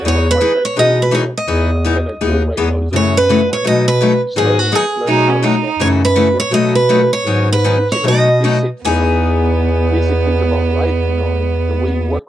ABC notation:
X:1
M:4/4
L:1/16
Q:"Swing" 1/4=167
K:E
V:1 name="Steel-string acoustic guitar"
c2 B4 c2 d2 B2 c2 d2- | d12 z4 | c2 B4 c2 d2 B4 z2 | G2 F2 G8 z4 |
c2 B4 c2 d2 B4 c2- | c2 B4 c2 d6 z2 | g16- | g16 |]
V:2 name="Violin"
z16 | z16 | z16 | z8 D2 C2 D3 z |
z16 | z16 | B,16- | B,16 |]
V:3 name="Steel-string acoustic guitar"
[E,B,DG]2 z2 [E,B,DG] z3 [E,B,DG]2 z2 [E,B,DG] z3 | [E,B,DG]2 z2 [E,B,DG] z3 [E,B,DG]2 z2 [E,B,DG] z3 | [C,E,A,CF]2 z2 [C,E,A,CF] z3 [B,,F,A,DF]2 z2 [B,,F,A,DF] z3 | [D,F,B,DG]2 z2 [D,F,B,DG] z3 [B,,F,A,DF]2 z2 [B,,F,A,DF] z3 |
[C,E,A,CF]2 z2 [C,E,A,CF] z3 [B,,F,A,DF]2 z2 [B,,F,A,DF] z3 | [D,F,B,DG]2 z2 [D,F,B,DG] z3 [B,,F,A,DF]2 z2 [B,,F,A,DF] z3 | [E,B,DG]16- | [E,B,DG]16 |]
V:4 name="Bass clarinet" clef=bass
E,,4- E,, z3 B,,8 | E,,8 D,,4 E,,4 | F,,8 B,,8 | G,,4- G,, z3 B,,8 |
F,,8 B,,8 | G,,8 B,,8 | E,,16- | E,,16 |]